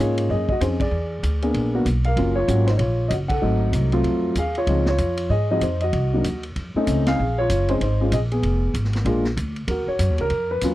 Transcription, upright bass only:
0.00 G#2
0.29 F#2
0.61 F2
0.91 E2
1.23 D2
1.54 A#1
1.85 B1
2.16 F#1
2.48 G#1
2.79 A#1
3.10 F#1
3.42 G#1
3.73 C2
4.04 F2
4.35 D#2
4.67 C#2
4.98 F2
5.29 G#2
5.61 F2
5.93 C2
6.24 D#2
6.56 F2
6.75 muted upright bass stroke
6.87 C#2
7.19 A#1
7.49 F#1
7.81 G#1
8.12 A#1
8.43 F1
8.74 G#1
9.05 A#1
9.37 D2
9.68 D#2
9.87 muted upright bass stroke
9.99 F#2
10.10 D#2
10.19 C#2
10.30 F2
10.62 D#2

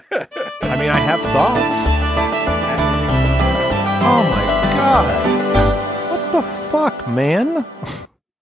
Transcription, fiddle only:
0.32 D5
0.63 E5
0.93 B5
1.25 A5
1.39 G5
1.54 A5
1.86 A5
2.02 D5
2.17 E5
2.33 E5
2.48 D5
2.79 D5
3.10 E5
3.40 B5
3.71 A5
3.86 G5
4.02 C6
4.18 B5
5.54 G5

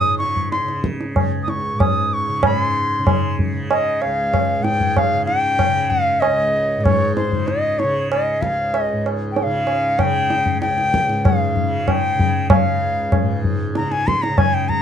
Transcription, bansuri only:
Already playing: D#6
0.18 C#6
0.52 C6
1.43 D#6
1.49 C#6
1.80 D#6
2.13 C#6
2.45 B5
2.59 C6
3.70 D#5
4.02 F5
4.63 G5
4.95 F5 G5
5.26 G5
5.90 F5
6.20 D#5
6.81 C#5 D#5
7.16 C5
7.48 D#5
7.79 C#5
8.11 D#5
8.42 F5
8.84 D#5
9.32 G5
9.38 G5
9.43 F5
9.99 G5
10.61 G5
11.25 F5
11.88 G5
12.51 F5
13.77 A#5
13.92 G#5
14.07 C6
14.22 A#5
14.38 G#5
14.54 G5
14.69 A#5

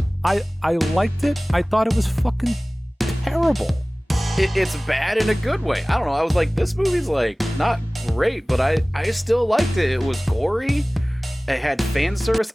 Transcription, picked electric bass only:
Already playing: F#1
0.81 F#1
1.91 B1
3.01 B1
4.10 A1
5.20 A1
6.30 A1
7.40 A1
8.49 F#1
9.60 F#1
10.69 B1
11.79 B1

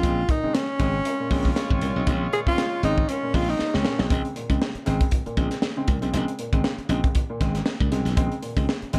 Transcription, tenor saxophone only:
Already playing: F4
0.30 D#4
0.55 C#4
2.33 G#4
2.48 F4
2.84 D#4
3.09 C#4
3.35 F4
3.49 D#4
3.75 C#4

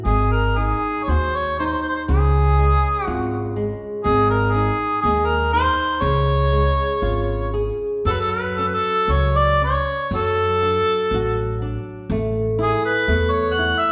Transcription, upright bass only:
0.05 G#1
1.08 D#2
2.09 C#2
3.07 G#1
4.05 G#1
5.04 D#2
6.02 C#2
7.02 G#1
8.05 F#2
9.08 C#2
10.11 F#2
11.11 A1
12.10 A1
13.08 E2

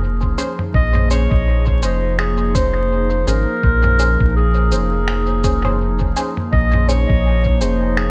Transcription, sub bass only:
Already playing: F1
0.74 A#1
1.31 A#1
1.82 F1
3.27 G#1
3.63 A#1
4.20 A#1
4.71 F1
6.53 A#1
7.09 A#1
7.61 F1

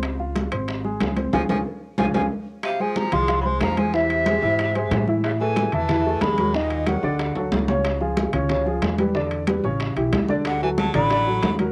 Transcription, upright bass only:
Already playing: C#2
0.52 G#1
1.01 C#2
1.33 C#2
1.49 C#2
1.98 C#2
2.14 C#2
3.12 C2
3.61 E2
4.42 G#2
4.91 A2
5.73 E2
6.21 D#2
7.03 D2
7.36 D2
7.52 C#2
8.33 C#2
8.82 E2
9.64 A1
9.96 B1
10.12 D2
10.94 A1
11.42 D#2

